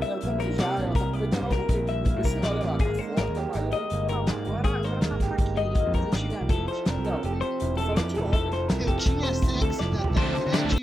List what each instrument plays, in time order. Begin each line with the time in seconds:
Already playing: clean electric guitar C3 G3 A#3 E4 A#4
0.02 clean electric guitar G2 E5, closed hi-hat
0.21 picked electric bass A#1, clean electric guitar A#3, closed hi-hat
0.40 clean electric guitar E4 A#4, closed hi-hat
0.58 picked electric bass C3, clean electric guitar C3 A#3 D5, snare, closed hi-hat
0.76 picked electric bass A#1, clean electric guitar D4, closed hi-hat
0.86 picked electric bass A#1, clean electric guitar E4
0.95 picked electric bass C2, clean electric guitar C3 A#3 A#4, kick, closed hi-hat
1.13 clean electric guitar E4 D5, closed hi-hat
1.32 picked electric bass G2, clean electric guitar G3 A#3 C5, snare, closed hi-hat
1.42 picked electric bass C2
1.50 clean electric guitar A#4, kick, snare, closed hi-hat
1.69 picked electric bass A#1, clean electric guitar E4, kick, closed hi-hat
1.87 clean electric guitar G2 E5, closed hi-hat
2.05 clean electric guitar A#3, kick, closed hi-hat
2.17 picked electric bass A2
2.24 picked electric bass C2, clean electric guitar E4 A#4, kick, closed hi-hat
2.42 picked electric bass A#1, clean electric guitar D5, snare, closed hi-hat
2.47 clean electric guitar C3 A#3
2.61 picked electric bass A1, clean electric guitar E4, snare, closed hi-hat
2.79 picked electric bass G#1, clean electric guitar G#4, kick, closed hi-hat
2.84 clean electric guitar G#2 A#3
2.97 clean electric guitar D#4 C5, closed hi-hat
3.16 picked electric bass G#1, clean electric guitar G#3 A#4, snare, closed hi-hat
3.21 clean electric guitar A#3
3.28 picked electric bass D#2
3.35 clean electric guitar G4, snare, closed hi-hat
3.53 picked electric bass G#1, snare, closed hi-hat
3.57 clean electric guitar D#4
3.72 clean electric guitar D#3 D#5, closed hi-hat
3.90 picked electric bass G1, clean electric guitar A#3, closed hi-hat
4.08 clean electric guitar D#4 A#4, closed hi-hat
4.27 clean electric guitar G#2 A#3 D5, picked electric bass G#2, snare, closed hi-hat
4.45 picked electric bass G1, clean electric guitar D#4, closed hi-hat
4.56 picked electric bass G1
4.64 picked electric bass G#1, clean electric guitar A#3 G#4, kick, closed hi-hat
4.83 clean electric guitar D#4 C5, snare, closed hi-hat
5.01 picked electric bass D#2, clean electric guitar G#3 A#3 A#4, snare, closed hi-hat
5.12 picked electric bass G#1
5.20 clean electric guitar G4, kick, snare, closed hi-hat
5.38 picked electric bass G1, clean electric guitar D#4, kick, closed hi-hat
5.57 clean electric guitar D#5, closed hi-hat
5.61 clean electric guitar D#3
5.75 kick, closed hi-hat
5.79 clean electric guitar A#3
5.86 picked electric bass F2
5.94 clean electric guitar A#4, kick, closed hi-hat
5.98 clean electric guitar D#4
6.12 picked electric bass G#1, clean electric guitar D5, snare, closed hi-hat
6.16 clean electric guitar D3
6.30 clean electric guitar D#3, closed hi-hat
6.41 picked electric bass C2
6.49 picked electric bass F1, clean electric guitar F3 E4 A4, kick, closed hi-hat
6.68 clean electric guitar A4 C5, closed hi-hat
6.85 picked electric bass F1, clean electric guitar C4 D4 A#4, snare, closed hi-hat
6.96 picked electric bass C2, clean electric guitar E4
7.04 clean electric guitar A4 A#4, closed hi-hat
7.23 picked electric bass F1, clean electric guitar G4, closed hi-hat
7.33 clean electric guitar A4
7.41 clean electric guitar C3 C5, closed hi-hat
7.60 picked electric bass E1, clean electric guitar E4, closed hi-hat
7.77 clean electric guitar A4, closed hi-hat
7.82 clean electric guitar A4
7.96 picked electric bass F2, clean electric guitar F3 E4 D5, snare, closed hi-hat
8.15 picked electric bass E1, clean electric guitar A4, closed hi-hat
8.25 picked electric bass E1
8.33 picked electric bass F1, clean electric guitar F3 E4 A4, kick, closed hi-hat
8.51 clean electric guitar A4 C5, snare, closed hi-hat
8.68 picked electric bass C2, clean electric guitar C4 E4 A#4, snare, closed hi-hat
8.80 picked electric bass F1
8.87 clean electric guitar G4 A4, kick, closed hi-hat
8.98 clean electric guitar A#4
9.06 picked electric bass E1, clean electric guitar A4, kick, closed hi-hat
9.23 clean electric guitar C3 C5, closed hi-hat
9.42 clean electric guitar E4, kick, closed hi-hat
9.54 picked electric bass D2
9.61 clean electric guitar A4, kick, closed hi-hat
9.79 picked electric bass F1, clean electric guitar F3 E4 D5, snare
9.92 mid tom
9.99 clean electric guitar G4
10.04 clean electric guitar A4, floor tom
10.10 picked electric bass C2
10.17 picked electric bass D2, overdriven electric guitar D3 F3 A3 D4, clean electric guitar D3 F3 C4 E4 C5, kick, crash
10.21 clean electric guitar A4
10.35 clean electric guitar E4, muted overdriven electric guitar stroke, closed hi-hat
10.47 picked electric bass D3
10.53 overdriven electric guitar D3 F3 A3 D4, clean electric guitar D5, snare, closed hi-hat
10.57 clean electric guitar G4
10.65 picked electric bass D2, clean electric guitar A4
10.72 clean electric guitar F3 A4, muted overdriven electric guitar stroke, kick, closed hi-hat